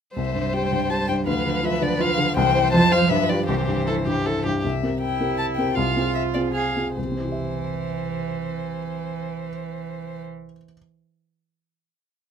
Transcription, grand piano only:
0.17 1.25 C2 soft
0.35 0.65 G2 soft
0.54 0.83 G4 soft
0.72 1.02 G2 soft
0.90 1.20 G4 soft
1.09 1.28 G2 soft
1.27 2.33 D2 soft
1.45 1.75 D3 soft
1.63 1.93 F4 soft
1.81 2.11 D3 soft
2.00 2.29 F4 soft
2.18 2.37 D3 soft
2.37 2.73 C2 medium
2.55 2.72 E4 soft
2.55 2.72 C5 soft
2.74 3.10 F2 medium
2.92 3.09 F4 soft
2.92 3.09 C5 soft
3.10 3.47 G2 medium
3.29 3.47 F4 soft
3.29 3.47 G4 soft
3.48 4.60 C2 soft
3.68 3.99 G2 soft
3.88 4.18 E4 soft
4.07 4.37 G2 soft
4.26 4.57 E4 soft
4.46 4.64 G2 soft
4.65 4.83 C2 soft
4.83 5.17 C4 soft
4.83 5.17 G4 soft
4.83 5.17 A#4 soft
5.20 5.54 C4 soft
5.20 5.54 G4 soft
5.20 5.54 A#4 soft
5.58 5.75 C4 soft
5.58 5.75 G4 soft
5.58 5.75 A#4 soft
5.77 5.95 C2 soft
5.97 6.32 C4 soft
5.97 6.32 F4 soft
5.97 6.32 G#4 soft
6.35 6.72 C4 soft
6.35 6.73 F4 soft
6.35 6.73 G#4 soft
6.76 6.95 C4 soft
6.76 6.96 F4 soft
6.76 6.96 G#4 soft
6.97 10.43 C2 soft
7.04 10.50 C3 soft
7.11 10.58 C4 soft
7.18 10.64 E4 soft
7.25 10.72 G4 soft
7.32 10.78 E5 soft

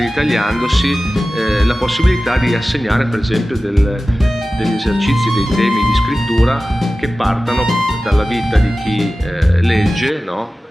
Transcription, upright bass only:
0.18 0.36 A#2 medium
0.50 0.68 D#3 medium
0.72 0.99 F2 loud
1.05 1.14 G#2 medium
1.16 1.34 D#3 medium
1.48 1.75 A#2 medium
1.82 1.91 A#2 medium
2.03 2.21 A#2 medium
2.36 2.63 A#2 medium
2.68 2.86 A#2 medium
2.90 3.17 A#2 loud
3.22 3.49 A#2 medium
3.54 3.72 A#2 medium
3.77 4.04 C3 medium
4.08 4.18 A#2 medium
4.20 4.38 A#2 medium
4.52 4.71 A#2 medium
4.86 5.04 G3 medium
5.07 5.34 A#2 medium
5.39 5.48 C3 medium
5.50 5.68 G3 medium
5.82 6.10 A#2 medium
6.15 6.24 A#2 medium
6.38 6.56 A#2 medium
6.70 6.97 A#2 medium
7.03 7.21 A#2 medium
7.24 7.51 A#2 loud
7.57 7.84 A#2 medium
7.89 8.07 A#2 medium
8.12 8.38 C3 medium
8.43 8.52 A#2 medium
8.56 8.73 A#2 medium
8.87 9.05 A#2 medium
9.20 9.38 D#3 medium
9.42 9.69 F2 medium
9.75 9.83 G#2 medium
9.86 10.03 D#3 medium

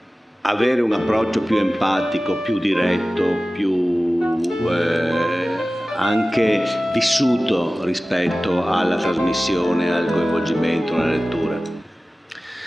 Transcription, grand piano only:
0.98 2.81 F2 soft
0.98 2.82 F3 soft
0.98 2.83 A3 soft
0.98 2.83 D4 soft
1.03 2.84 G4 soft
2.82 4.63 F#2 medium
2.82 4.64 F#3 soft
2.82 4.64 A#3 soft
2.82 4.64 F4 soft
2.82 4.64 G#4 medium
4.58 6.42 A#2 soft
4.58 6.43 F3 soft
4.64 6.45 C4 soft
4.64 6.43 D4 soft
4.69 6.48 A4 medium
6.42 8.24 C3 soft
6.42 7.32 G3 soft
6.42 7.34 D4 soft
6.42 8.26 E4 soft
6.47 8.27 A#4 soft
7.33 8.25 G3 soft
7.33 8.26 C4 soft
7.33 8.26 D4 soft
7.33 8.26 G4 soft
7.58 7.89 C5 soft
7.80 8.15 D5 soft
8.03 8.35 E5 soft
8.26 8.65 F2 medium
8.70 9.02 F3 soft
8.70 9.02 G3 soft
8.70 9.02 A3 soft
8.70 9.02 E4 medium
9.16 9.55 C2 medium
9.61 9.93 F3 soft
9.61 9.93 G3 soft
9.61 9.93 A3 soft
9.61 9.93 E4 medium
10.06 10.45 E2 medium
10.06 10.46 G#3 medium
10.51 10.83 E3 soft
10.51 10.83 G#3 soft
10.51 10.83 D4 medium
10.97 11.36 B1 medium
10.97 11.36 B2 medium
11.41 11.73 E3 soft
11.41 11.73 G#3 soft
11.41 11.73 D4 soft

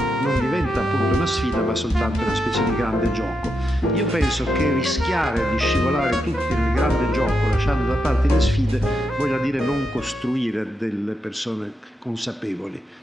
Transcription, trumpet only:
0.00 0.27 A#4 medium
0.26 0.42 C5 medium
0.41 0.66 A4 medium
0.65 1.78 G4 medium
1.95 2.05 F4 medium
2.18 2.52 A4 medium
2.57 2.71 A#4 medium
2.70 2.85 G4 medium
2.84 2.95 E4 soft
2.94 3.78 F4 medium
4.22 4.33 G#4 medium
4.47 4.82 C5 medium
4.85 4.91 C#5 medium
5.00 5.22 A#4 medium
5.23 5.29 G#4 medium
5.37 5.59 C5 medium
5.60 6.00 D#5 medium
5.98 6.11 F5 medium
6.12 6.21 C#5 medium
6.33 6.38 B4 medium
6.33 6.50 C5 medium
6.51 6.77 F4 medium
6.75 6.89 G#4 medium
6.89 7.14 A#4 medium
7.13 7.28 C5 medium
7.27 7.54 G#4 medium
7.53 8.43 G4 medium
8.85 9.11 G#4 medium
9.09 9.46 C5 medium
9.60 10.00 D#5 loud
9.99 10.99 C#5 loud

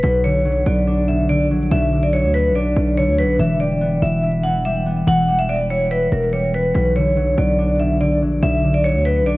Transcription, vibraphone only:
0.03 0.20 B4 medium
0.24 0.64 C#5 medium
0.67 1.06 D5 medium
1.08 1.25 E5 medium
1.29 1.46 D5 medium
1.71 2.01 E5 loud
2.03 2.11 D5 medium
2.13 2.30 C#5 medium
2.34 2.51 B4 medium
2.55 2.95 D5 medium
2.97 3.14 C#5 medium
3.18 3.35 B4 medium
3.40 3.56 E5 medium
3.60 4.00 D5 medium
4.02 4.42 E5 medium
4.43 4.61 F#5 medium
4.65 4.82 E5 loud
5.08 5.37 F#5 loud
5.39 5.47 E5 loud
5.49 5.66 D5 medium
5.70 5.87 C#5 medium
5.91 6.08 B4 medium
6.12 6.29 A#4 medium
6.33 6.50 C#5 medium
6.54 6.71 B4 medium
6.74 6.92 B4 medium
6.96 7.35 C#5 medium
7.38 7.77 D5 medium
7.80 7.97 E5 medium
8.01 8.18 D5 medium
8.43 8.72 E5 loud
8.74 8.83 D5 medium
8.84 9.01 C#5 medium
9.05 9.22 B4 medium
9.26 9.37 D5 medium

